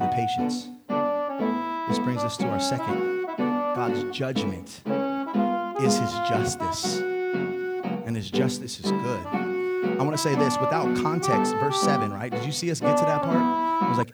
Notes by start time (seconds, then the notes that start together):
Already playing: F#5
0.37 B1 B2 D3 B3 D4 F#4
0.89 F#1 B2 D3 B3 D4 F#4
1.29 C#4
1.38 A1 E3 A3 B3 E4
1.89 E1 E3 A3 B3 E4
2.16 D4
2.38 F#1 C#3 F#3 A#3 C#4 F#4
2.78 E4
2.88 C#2 C#3 F#3 A#3 C#4 F#4
3.28 E4
3.38 B1 B2 D3 B3 D4 F#4
3.76 F#4
3.86 F#1 B2 D3 B3 D4 F#4
4.35 C#2 C#3 E3 A3 C#4 E4
4.86 C#2 C#3 E3 A3 C#4 E4
5.27 E4
5.33 C#2 C#3 G#3 B3 F4 G#4
5.38 F4
5.75 G#4
5.84 G#1 C#3 G#3 B3 F4 G#4
6.11 F4
6.32 F#1 C#3 F#3 A#3 C#4 F#4
6.60 E4
6.83 C#2 C#3 F#3 A#3 C#4 F#4
7.33 F#1 C#3 F#3 A#3 C#4 F#4
7.83 C#2 C#3 F#3 A#3 C#4 F#4
8.32 G1 B2 D3 G3 B3 G4
8.83 D2 B2 D3 G3 B3 E4 G4
9.24 D4
9.31 F#1 C#3 F#3 A#3 C#4 F#4
9.82 C#2 C#3 F#3 A#3 C#4 F#4
10.13 E4
10.33 F#1 B2 F#3 B3 D4 F#4
10.73 F#4
10.82 F#1 B2 F#3 B3 D4 F#4
11.22 G4
11.32 G1 G3 B3 E4 A4
11.69 G4
11.82 G1 G3 B3 E4
12.31 B1 B2 D3 B3 D4 F#4
12.81 F#1 B2 D3 B3 D4 F#4
13.21 C#4
13.30 F#1 B2 F#3 B3 C#4 E4 F#4
13.80 F#1 C#3 F#3 A#3 C#4 F#4